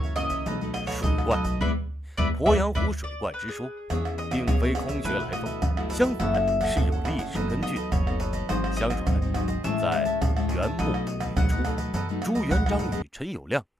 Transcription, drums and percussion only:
0.04 pandeiro, shaker
0.16 pandeiro, tamborim
0.30 pandeiro, shaker, surdo
0.46 pandeiro, shaker, surdo
0.61 pandeiro, shaker, surdo
0.74 pandeiro, tamborim, shaker
0.87 pandeiro, tamborim, shaker, surdo
1.04 pandeiro, shaker, surdo
1.18 pandeiro, tamborim, shaker
1.31 pandeiro, tamborim, shaker, surdo
1.44 pandeiro, shaker, surdo
1.61 surdo
2.18 surdo
2.46 surdo
2.75 surdo
3.90 pandeiro, tamborim, shaker, surdo
4.05 pandeiro, tamborim, shaker
4.18 pandeiro
4.31 pandeiro, tamborim, shaker, surdo
4.48 pandeiro, tamborim, shaker, surdo
4.62 pandeiro, shaker
4.75 pandeiro, tamborim, shaker
4.89 pandeiro, shaker, surdo
5.05 pandeiro, shaker, surdo
5.20 pandeiro, shaker
5.33 pandeiro, tamborim, shaker
5.46 pandeiro, shaker, surdo
5.62 pandeiro, tamborim, shaker, surdo
5.77 pandeiro, tamborim, shaker, surdo
5.90 pandeiro, shaker
6.04 pandeiro, shaker
6.20 pandeiro, tamborim, shaker, surdo
6.35 pandeiro, tamborim, shaker
6.48 pandeiro
6.61 pandeiro, tamborim, shaker, surdo
6.77 pandeiro, tamborim, shaker, surdo
6.92 pandeiro, shaker
7.05 pandeiro, tamborim
7.19 pandeiro, shaker, surdo
7.35 pandeiro, shaker, surdo
7.50 pandeiro, shaker
7.63 pandeiro, tamborim
7.76 pandeiro, shaker, surdo
7.92 pandeiro, tamborim, shaker, surdo
8.07 pandeiro, tamborim, shaker, surdo
8.20 pandeiro, shaker
8.33 pandeiro, shaker
8.49 pandeiro, tamborim, shaker, surdo
8.64 pandeiro, tamborim, shaker
8.77 pandeiro
8.90 pandeiro, tamborim, shaker, surdo
9.07 pandeiro, tamborim, shaker, surdo
9.22 pandeiro, shaker
9.34 pandeiro, tamborim
9.48 pandeiro, shaker, surdo
9.64 pandeiro, shaker, surdo
9.80 pandeiro, shaker
9.92 pandeiro, tamborim, shaker
10.05 pandeiro, shaker, surdo
10.22 pandeiro, tamborim, shaker, surdo
10.37 pandeiro, tamborim, shaker, surdo
10.49 pandeiro, shaker, surdo
10.62 pandeiro, shaker
10.79 pandeiro, tamborim, shaker, surdo
10.94 pandeiro, tamborim, shaker
11.07 pandeiro, shaker
11.20 pandeiro, tamborim, shaker, surdo
11.37 pandeiro, tamborim, shaker, surdo
11.52 pandeiro, shaker
11.65 pandeiro, tamborim, shaker
11.78 pandeiro, shaker, surdo
11.94 pandeiro, shaker, surdo
12.09 pandeiro, shaker
12.22 pandeiro, tamborim
12.35 pandeiro, shaker, surdo
12.51 pandeiro, tamborim, shaker, surdo
12.66 pandeiro, tamborim, shaker, surdo
12.79 pandeiro, shaker, surdo
12.92 pandeiro, shaker

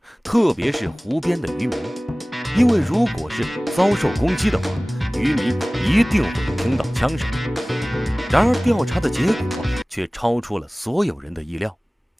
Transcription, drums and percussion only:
0.25 kick, closed hi-hat
0.38 snare
0.50 kick, closed hi-hat
0.62 snare, low conga
0.74 snare, closed hi-hat
0.86 high conga
0.99 closed hi-hat
1.11 kick
1.23 closed hi-hat
1.35 closed hi-hat
1.47 closed hi-hat, high conga
1.60 closed hi-hat
1.72 snare, closed hi-hat
1.84 snare
1.96 kick, closed hi-hat
2.08 high conga
2.20 kick, closed hi-hat
2.45 kick, closed hi-hat
2.57 snare, low conga
2.69 snare, closed hi-hat
2.81 snare, high conga
2.94 snare, closed hi-hat
3.06 kick
3.18 closed hi-hat
3.43 closed hi-hat, high conga
3.67 snare, open hi-hat
3.79 snare
3.91 closed hi-hat, low conga
4.04 high conga
4.16 kick, closed hi-hat
4.28 snare
4.40 kick, closed hi-hat
4.53 snare, low conga
4.64 snare, clap, closed hi-hat
4.76 high conga
4.89 closed hi-hat
5.01 kick
5.14 closed hi-hat
5.26 closed hi-hat
5.38 closed hi-hat, high conga
5.50 closed hi-hat
5.62 snare, clap, closed hi-hat
5.75 snare
5.86 kick, closed hi-hat
5.99 high conga
6.11 kick, closed hi-hat
6.35 kick, closed hi-hat
6.48 snare, low conga
6.59 snare, clap, closed hi-hat
6.72 snare, high conga
6.84 snare, closed hi-hat
6.96 kick
7.08 closed hi-hat
7.21 kick
7.33 closed hi-hat, high conga
7.57 snare, clap, open hi-hat
7.70 snare
7.82 closed hi-hat, low conga
7.93 high conga
8.06 kick, closed hi-hat
8.18 snare
8.30 kick, closed hi-hat
8.42 snare, low conga
8.55 snare, clap, closed hi-hat
8.67 high conga
8.79 closed hi-hat
8.91 kick
9.03 closed hi-hat
9.16 closed hi-hat
9.28 snare, closed hi-hat, high conga
9.52 clap, closed hi-hat
9.65 kick
9.77 closed hi-hat

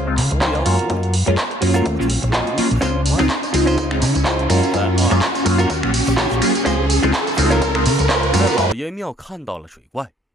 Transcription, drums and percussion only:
0.18 clap, open hi-hat
0.31 closed hi-hat
0.41 kick, clap, closed hi-hat
0.55 closed hi-hat
0.66 open hi-hat
0.79 closed hi-hat
0.90 kick, closed hi-hat
1.03 closed hi-hat
1.14 open hi-hat
1.27 closed hi-hat
1.37 kick, clap, closed hi-hat
1.51 closed hi-hat
1.62 open hi-hat
1.75 closed hi-hat
1.86 kick, closed hi-hat
2.10 open hi-hat
2.23 closed hi-hat
2.33 kick, clap, closed hi-hat
2.47 closed hi-hat
2.58 open hi-hat
2.71 closed hi-hat
2.82 kick, closed hi-hat, tambourine
3.06 open hi-hat, tambourine
3.19 finger snap, closed hi-hat, tambourine
3.29 kick, clap, closed hi-hat, tambourine
3.43 closed hi-hat, tambourine
3.54 open hi-hat, tambourine
3.67 closed hi-hat, tambourine
3.78 kick, closed hi-hat, tambourine
3.91 finger snap
4.01 clap, open hi-hat, tambourine
4.15 closed hi-hat, tambourine
4.25 kick, clap, closed hi-hat, tambourine
4.39 closed hi-hat
4.50 finger snap, open hi-hat, tambourine
4.63 closed hi-hat, tambourine
4.74 kick, closed hi-hat, tambourine
4.98 open hi-hat, tambourine
5.11 finger snap, closed hi-hat, tambourine
5.21 kick, clap, closed hi-hat, tambourine
5.35 closed hi-hat, tambourine
5.46 open hi-hat, tambourine
5.59 closed hi-hat, tambourine
5.70 kick, closed hi-hat, tambourine
5.83 finger snap
5.94 open hi-hat, tambourine
6.07 closed hi-hat, tambourine
6.18 kick, clap, closed hi-hat, tambourine
6.31 closed hi-hat
6.42 finger snap, open hi-hat, tambourine
6.55 closed hi-hat, tambourine
6.66 kick, closed hi-hat, tambourine
6.90 open hi-hat, tambourine
7.03 finger snap, closed hi-hat, tambourine
7.14 kick, clap, closed hi-hat, tambourine
7.27 closed hi-hat, tambourine
7.38 open hi-hat, tambourine
7.51 closed hi-hat, tambourine
7.62 kick, closed hi-hat, tambourine
7.75 finger snap
7.85 clap, open hi-hat, tambourine
7.99 closed hi-hat, tambourine
8.10 kick, clap, closed hi-hat, tambourine
8.23 closed hi-hat
8.34 finger snap, open hi-hat, tambourine
8.47 closed hi-hat, tambourine
8.58 kick, closed hi-hat, tambourine

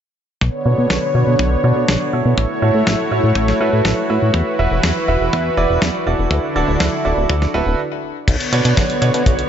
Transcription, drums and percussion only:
0.41 kick
0.90 kick, snare
1.39 kick
1.88 kick, snare
2.38 kick
2.87 kick, snare
3.35 kick
3.48 snare
3.85 kick, snare
4.34 kick
4.83 kick, snare
5.33 kick
5.82 kick, snare
6.31 kick
6.80 kick, snare
7.30 kick
7.42 snare
8.28 kick, closed hi-hat, crash
8.40 closed hi-hat
8.53 closed hi-hat
8.65 closed hi-hat
8.77 kick, snare, closed hi-hat
8.90 closed hi-hat
9.02 closed hi-hat
9.14 closed hi-hat
9.26 kick, closed hi-hat
9.39 closed hi-hat

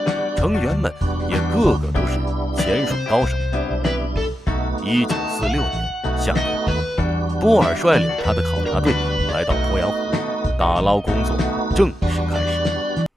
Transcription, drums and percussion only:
0.07 snare, closed hi-hat
0.38 kick, closed hi-hat
0.69 closed hi-hat
1.01 kick, closed hi-hat
1.19 snare
1.33 snare, closed hi-hat
1.64 kick, open hi-hat
1.82 snare
1.96 kick, closed hi-hat
2.27 closed hi-hat
2.59 snare, closed hi-hat
2.90 snare, closed hi-hat
3.22 closed hi-hat
3.39 snare
3.53 closed hi-hat
3.84 snare, closed hi-hat
4.16 kick, open hi-hat
4.47 kick, closed hi-hat
4.78 closed hi-hat
4.96 snare
5.10 snare, closed hi-hat
5.41 closed hi-hat
5.72 closed hi-hat
6.04 closed hi-hat
6.35 snare, closed hi-hat
6.67 kick, open hi-hat
6.98 kick, closed hi-hat
7.29 closed hi-hat
7.61 snare, closed hi-hat
7.92 closed hi-hat
8.23 closed hi-hat
8.55 closed hi-hat
8.86 snare, closed hi-hat
9.18 kick, open hi-hat
9.50 kick, closed hi-hat
9.81 closed hi-hat
10.13 snare, closed hi-hat
10.44 kick, closed hi-hat
10.76 closed hi-hat
11.07 kick, closed hi-hat
11.39 snare, closed hi-hat
11.70 kick, open hi-hat
12.02 kick, crash
12.34 closed hi-hat
12.65 snare, closed hi-hat
12.96 snare, closed hi-hat

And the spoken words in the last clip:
成员们也个个都是潜水高手。一九四六年夏天。波尔率领他的考察队来到鄱阳湖，打捞工作正式开始。